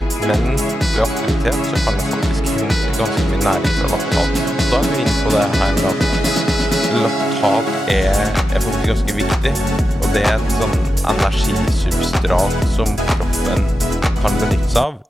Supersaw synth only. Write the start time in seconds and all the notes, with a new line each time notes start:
0.22 G#3 B3 E4 B4 G#5
0.34 G#3 C#4 E4 C#5 E5
0.57 G#3 C#4 E4 C#5 E5
0.93 G#3 C#4 E4 C#5 F#5
1.28 G#3 C#4 E4 C#5 E5
1.52 G#3 C#4 E4 C#5 E5
1.87 G#3 C#4 E4 C#5 F#5
2.23 G#3 C#4 E4 C#5 E5
2.46 G#3 C#4 E4 C#5 E5
2.82 G#3 C#4 E4 C#5 F#5
3.17 G#3 C#4 E4 C#5 E5
3.41 G#3 C#4 E4 C#5 E5
3.76 G#3 C#4 E4 C#5 F#5
4.12 G#3 C#4 E4 C#5 E5
4.35 G#3 C#4 E4 C#5 E5
4.59 G#3 C#4 E4 C#5 E5
4.83 G#3 C#4 E4 C#5 E5
5.06 G#3 C#4 E4 C#5 E5
5.30 G#3 C#4 E4 C#5 E5
5.53 G#3 C#4 E4 C#5 E5
5.77 G#3 C#4 E4 C#5 E5
6.00 G#3 C#4 E4 C#5 E5
6.24 G#3 C#4 E4 C#5 E5
6.48 G#3 C#4 E4 C#5 E5
6.72 G#3 C#4 E4 C#5 E5
6.95 G#3 C#4 E4 C#5 E5
7.19 G#3 C#4 E4 C#5 E5
7.43 G#3 C#4 E4 C#5 E5
7.66 G#3 C#4 E4 C#5 E5
7.90 A3 C#4 F#4 C#5 F#5
8.13 A3 C#4 F#4 C#5 F#5
8.49 A3 C#4 F#4 C#5 G#5
8.84 A3 C#4 F#4 C#5 F#5
9.20 A3 C#4 F#4 C#5 A5
9.43 A3 C#4 F#4 C#5 A5
9.79 A3 C#4 F#4 C#5 F#5
10.02 A3 C#4 F#4 C#5 F#5
10.38 A3 C#4 F#4 C#5 G#5
10.73 A3 C#4 F#4 C#5 F#5
11.09 A3 C#4 F#4 C#5 A5
11.32 A3 C#4 F#4 C#5 A5
11.68 G#3 B3 E4 B4 E5
11.91 G#3 B3 E4 B4 E5
12.27 G#3 B3 E4 B4 F#5
12.62 G#3 B3 E4 B4 E5
12.97 G#3 B3 E4 B4 G#5
13.21 G#3 B3 E4 B4 G#5
13.56 G#3 B3 E4 B4 E5
13.80 G#3 B3 E4 B4 E5
14.16 G#3 B3 E4 B4 F#5
14.51 G#3 B3 E4 B4 E5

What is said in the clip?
men ved aktivitet så kan det faktisk hente ganske mye næring fra laktat. Og da er vi inne på det her med at laktat er, er, faktisk ganske viktig. Og det er et sånn energisubstrat som kroppen kan benytte seg av.